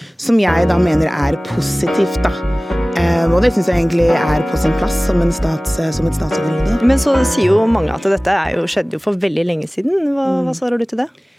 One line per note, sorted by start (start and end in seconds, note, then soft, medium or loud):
0.47 0.85 D#2 loud
0.47 1.52 F#3 medium
0.47 1.52 C#4 medium
0.47 1.53 D#4 medium
0.47 1.53 A#4 medium
0.94 1.02 C#2 medium
1.22 1.30 C#2 medium
1.50 1.58 A#1 medium
1.59 1.82 C#2 medium
1.87 2.65 F#3 medium
1.87 2.65 C#4 medium
1.87 2.66 D#4 medium
1.87 2.66 A#4 loud
2.15 2.30 A#1 medium
2.43 2.57 G1 medium
2.70 2.85 G#1 loud
2.70 3.75 F#3 medium
2.70 3.75 B3 medium
2.70 3.75 C#4 medium
2.70 3.75 A#4 medium
2.99 3.13 D#2 loud
3.26 3.49 A#1 loud
3.72 3.80 G#1 loud
3.82 3.89 A#1 soft
4.00 4.07 A#1 medium
4.09 4.62 F#3 medium
4.09 4.65 B3 medium
4.09 4.63 C#4 medium
4.09 4.18 A4 medium
4.16 4.64 A#4 medium
4.28 4.35 G#1 medium
4.55 4.63 B1 medium
4.64 4.79 F#1 loud
4.64 5.69 F#3 medium
4.64 5.69 C#4 medium
4.64 5.69 D#4 medium
4.64 5.70 A#4 loud
4.83 4.91 F1 medium
4.93 5.30 F#1 medium
5.39 5.46 G#1 loud
5.66 5.74 G#1 medium
5.94 6.02 F#1 medium
6.03 6.26 G#1 loud
6.31 7.10 F#3 medium
6.31 7.10 C#4 medium
6.31 7.10 D#4 medium
6.31 7.10 A#4 loud
6.59 6.74 F#1 loud
6.87 7.02 C2 medium
7.13 7.29 C#2 loud
7.13 7.22 D#3 medium
7.13 8.19 C#4 medium
7.13 8.19 D#4 medium
7.13 8.19 B4 medium
7.20 8.22 F3 medium
7.43 7.57 G#2 medium
7.70 7.93 C#2 medium
8.16 8.24 B1 medium
8.26 8.33 C#2 soft
8.44 8.52 C#2 medium
8.52 9.31 F3 medium
8.52 9.32 C#4 medium
8.52 9.32 D#4 medium
8.52 9.32 B4 medium
8.72 8.79 B1 medium
8.99 9.07 D#2 medium
9.09 9.24 B1 medium
9.27 9.35 C2 medium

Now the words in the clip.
som jeg da mener er positivt. da. Eh, og det syns jeg egentlig er på sin plass som, stats, eh, som et statsoverhode. Men så sier jo mange at dette jo, skjedde jo for veldig lenge siden. Hva, mm. hva svarer du til det?